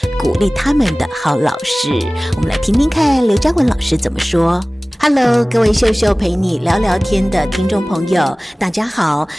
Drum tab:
HH |x-x---x-x---x-xx|x--x--x-x-x---o-|x-x---x-x---x-xx|x--x--x-x-x---x-|
CP |--------x-------|--------x-------|--------x-------|--------x-------|
BD |o--o------------|------oo--o-----|o--o------------|------oo--o-----|

HH |x-x---x-x---x-xx|
CP |--------x-------|
BD |o--o------------|